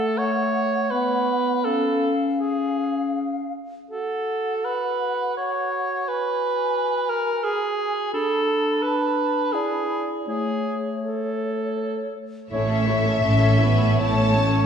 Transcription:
0.00 0.88 A3 medium
0.00 0.19 A4 medium
0.00 1.62 F#5 soft
0.18 0.92 C#5 medium
0.91 1.67 B3 medium
0.91 1.66 B4 medium
1.64 3.57 C#4 soft
1.64 2.14 A4 medium
1.64 3.53 F5 soft
2.40 3.11 G#4 soft
3.90 8.09 F#4 soft
3.90 4.66 A4 soft
3.90 6.04 F#5 soft
4.65 5.36 B4 medium
5.37 6.09 C#5 medium
6.07 7.11 B4 medium
6.07 8.09 G#5 soft
7.09 7.45 A#4 medium
7.44 8.13 G#4 medium
8.13 9.55 D4 medium
8.13 8.84 A4 medium
8.13 8.85 B5 soft
8.82 9.54 B4 medium
8.82 9.56 A5 soft
9.53 10.29 E4 soft
9.53 10.11 G#4 medium
9.53 10.26 D5 soft
10.27 12.18 A3 soft
10.27 10.76 G#4 soft
10.27 12.14 C#5 soft
11.04 12.11 A4 soft
12.51 13.15 A1 medium
12.51 13.16 A2 soft
12.51 12.68 A3 soft
12.51 13.26 A3 soft
12.51 12.78 A3 soft
12.51 12.78 C#4 soft
12.51 12.68 E4 soft
12.51 12.85 C#5 soft
12.51 13.20 C#5 soft
12.51 13.95 E5 medium
12.51 14.01 E5 medium
12.70 12.88 C#4 soft
12.70 12.88 A4 soft
12.87 13.06 A3 soft
12.87 13.06 E4 soft
12.87 14.65 C#5 soft
13.05 13.24 C#4 soft
13.05 13.24 A4 soft
13.23 13.90 A1 soft
13.23 13.91 A2 soft
13.23 13.41 A3 soft
13.23 13.62 C#4 soft
13.23 13.41 E4 soft
13.23 13.62 A4 soft
13.42 13.61 C#4 soft
13.42 13.62 A4 soft
13.60 13.80 A3 soft
13.60 14.02 B3 soft
13.60 13.80 E4 soft
13.60 13.99 B4 soft
13.80 13.99 C#4 soft
13.80 13.99 A4 soft
13.98 14.61 A1 soft
13.98 14.61 A2 soft
13.98 14.15 A3 soft
13.98 14.36 A3 soft
13.98 14.15 E4 soft
13.98 14.65 C#5 soft
13.98 14.65 A5 medium
14.16 14.34 C#4 soft
14.16 14.34 A4 soft
14.33 14.51 A3 soft
14.33 14.65 C#4 soft
14.33 14.51 E4 soft
14.51 14.65 C#4 soft
14.51 14.65 A4 soft

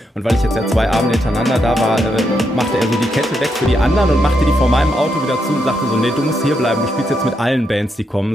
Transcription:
0.29 0.91 E2 medium
0.29 0.59 G3 medium
0.29 0.89 G3 medium
0.29 0.37 B3 loud
0.29 0.59 D4 medium
0.29 0.89 D4 medium
0.29 0.89 E4 medium
0.29 0.59 E4 medium
0.29 0.89 B4 medium
0.29 0.60 B4 medium
0.29 0.89 D5 medium
0.29 0.56 G5 loud
0.29 0.89 D6 medium
0.29 kick medium
0.29 snare soft
0.29 closed hi-hat medium
0.29 riser medium
0.51 0.55 D4 medium
0.51 closed hi-hat medium
0.61 0.90 G3 medium
0.61 0.90 D4 medium
0.61 0.91 E4 medium
0.61 0.91 B4 loud
0.72 0.79 E4 medium
0.72 kick loud
0.72 closed hi-hat medium
0.83 0.89 G4 loud
0.92 1.99 C2 loud
0.92 1.22 E3 medium
0.92 1.94 G3 medium
0.92 1.22 C4 medium
0.92 1.94 C4 medium
0.92 1.22 D4 medium
0.92 1.94 E4 medium
0.92 1.94 B4 medium
0.92 1.23 B4 medium
0.92 1.94 D5 loud
0.92 1.94 D6 loud
0.92 snare medium
0.92 closed hi-hat soft
0.96 closed hi-hat medium
1.00 closed hi-hat medium
1.04 1.13 G4 medium
1.14 1.21 B3 loud
1.14 kick loud
1.14 snare medium
1.14 closed hi-hat medium
1.24 1.53 E3 medium
1.24 1.53 C4 medium
1.24 1.53 D4 medium
1.24 1.54 B4 medium
1.35 1.39 C4 medium
1.35 closed hi-hat medium
1.46 snare medium
1.55 1.95 E3 medium
1.55 1.95 C4 medium
1.55 1.63 D4 medium
1.55 1.95 D4 medium
1.55 1.96 B4 loud
1.55 kick medium
1.55 closed hi-hat medium
1.66 1.73 E4 loud
1.66 1.93 G5 loud
1.77 snare medium
1.77 closed hi-hat medium
1.77 open hi-hat medium
1.83 closed hi-hat medium
1.88 1.97 G4 medium
1.97 2.26 G3 medium
1.97 2.78 G3 medium
1.97 2.05 A3 loud
1.97 2.78 C4 medium
1.97 2.27 D4 medium
1.97 2.78 E4 medium
1.97 2.27 E4 medium
1.97 2.78 A4 medium
1.97 2.27 C5 medium
1.97 2.78 D5 medium
1.97 2.78 D6 medium
1.97 kick loud
1.97 snare medium
1.97 closed hi-hat medium
2.18 2.23 C4 medium
2.18 snare medium
2.18 closed hi-hat medium
2.28 2.58 G3 medium
2.28 2.58 D4 medium
2.28 2.58 E4 medium
2.28 2.59 C5 medium
2.40 2.47 D4 medium
2.40 kick loud
2.40 snare medium
2.40 closed hi-hat medium
2.51 2.57 E4 loud
2.60 2.89 A3 medium
2.60 2.90 C4 medium
2.60 2.90 G4 medium
2.60 2.90 B4 medium
2.60 2.96 B5 loud
2.60 snare medium
2.60 closed hi-hat soft
2.64 closed hi-hat medium
2.68 2.81 G4 medium
2.68 closed hi-hat medium
2.81 3.64 C2 medium
2.81 3.61 G3 medium
2.81 2.89 A3 loud
2.81 3.61 C4 medium
2.81 3.61 E4 medium
2.81 3.61 A4 medium
2.81 3.61 B4 medium
2.81 3.61 B5 medium
2.81 kick loud
2.81 snare medium
2.81 closed hi-hat medium
2.92 3.21 A3 medium
2.92 3.21 C4 medium
2.92 3.21 G4 medium
2.92 3.22 B4 medium
2.92 snare medium
3.02 3.07 B3 medium
3.02 snare loud
3.02 closed hi-hat medium
3.13 snare medium
3.23 3.63 A3 loud
3.23 3.63 C4 medium
3.23 3.31 C4 medium
3.23 3.63 G4 medium
3.23 3.64 B4 loud
3.23 3.41 B5 medium
3.23 kick loud
3.23 snare loud
3.23 closed hi-hat medium
3.34 3.41 E4 loud
3.34 snare medium
3.44 snare loud
3.44 closed hi-hat medium
3.44 open hi-hat medium
3.52 snare loud
3.52 closed hi-hat medium
3.56 3.65 G4 medium
3.63 4.87 C2 loud
3.63 7.26 E3 medium
3.63 7.29 G3 medium
3.63 3.85 B3 medium
3.63 7.28 C4 medium
3.63 7.29 C4 medium
3.63 7.29 E4 medium
3.63 7.29 B4 medium
3.63 7.29 D5 loud
3.63 7.28 C6 loud
3.63 7.28 D6 loud
3.63 kick loud
3.67 7.30 D4 medium
3.67 7.32 D5 medium

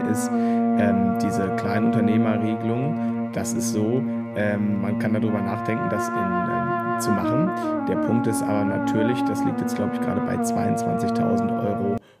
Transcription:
0.00 8.53 A#2 soft
0.00 0.36 B3 medium
0.34 3.52 A#3 medium
5.23 7.25 F4 medium
7.24 7.45 D#4 medium
7.46 7.65 F4 medium
7.63 7.81 D#4 medium
7.79 7.92 C#4 medium
7.94 8.09 D#4 medium
8.07 8.24 C#4 medium
8.26 8.69 C#4 medium
8.55 11.98 A#2 soft
8.69 8.81 D4 medium
8.81 8.93 C#4 medium
8.93 9.05 D4 medium
9.05 9.53 C#4 medium
9.52 10.42 B3 medium
10.40 11.98 A#3 medium

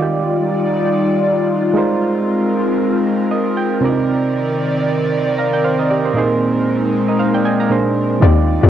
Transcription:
0.00 1.71 D#3 medium
0.00 1.74 G3 medium
0.00 1.72 D#4 medium
0.00 1.74 D#4 medium
0.00 1.72 F4 medium
0.00 3.79 F4 medium
0.00 1.76 G4 medium
0.00 1.74 D5 medium
1.74 3.78 G#3 medium
1.74 3.81 G#3 medium
1.74 3.81 C4 medium
1.74 3.78 D#4 medium
1.74 3.79 F4 medium
1.74 7.67 A#4 medium
1.74 3.79 A#4 medium
1.78 3.80 C5 medium
3.31 3.55 D#5 medium
3.57 4.05 G5 medium
3.81 5.85 C3 medium
3.81 6.13 D#3 medium
3.81 5.85 C4 medium
3.81 8.19 C4 medium
3.81 3.90 D4 medium
3.81 5.36 A#4 medium
3.81 6.13 D5 medium
3.85 5.89 D#4 medium
3.85 5.36 D5 medium
5.38 5.53 F5 soft
5.38 5.52 A#5 medium
5.53 5.64 D5 medium
5.53 5.64 G5 medium
5.64 5.79 C5 medium
5.64 5.78 F5 medium
5.79 5.90 A#4 medium
5.79 5.89 D#5 medium
5.90 6.05 G4 medium
5.90 6.04 D5 medium
6.05 6.30 G4 soft
6.05 6.17 C5 medium
6.14 7.67 A#2 medium
6.14 8.20 G#3 medium
6.14 7.67 A#3 medium
6.14 7.69 D#4 medium
6.14 7.68 D#4 medium
6.14 7.69 G#4 medium
6.18 6.93 C5 medium
7.08 7.19 A#4 medium
7.08 7.19 D#5 medium
7.19 7.34 C5 medium
7.19 7.33 F5 medium
7.34 7.45 D5 medium
7.34 7.44 G5 medium
7.45 7.60 D#5 medium
7.45 7.59 G#5 medium
7.60 7.85 F5 medium
7.60 7.85 A#5 medium
7.70 8.22 A#2 medium
7.70 8.22 A#3 medium
7.70 8.23 D4 medium
7.70 8.23 G#4 medium
7.70 8.23 C5 medium
8.20 8.59 D#2 loud
8.20 8.69 D#3 medium
8.20 8.69 G3 medium
8.20 8.69 D#4 medium
8.20 8.32 F4 loud
8.20 8.69 F4 medium
8.20 8.32 G4 medium
8.20 8.69 G4 medium
8.20 8.69 D5 medium
8.20 8.32 D5 loud
8.25 8.69 D5 medium
8.63 8.69 D#2 loud
8.63 8.69 F4 medium
8.63 8.69 G4 medium
8.63 8.69 D5 medium

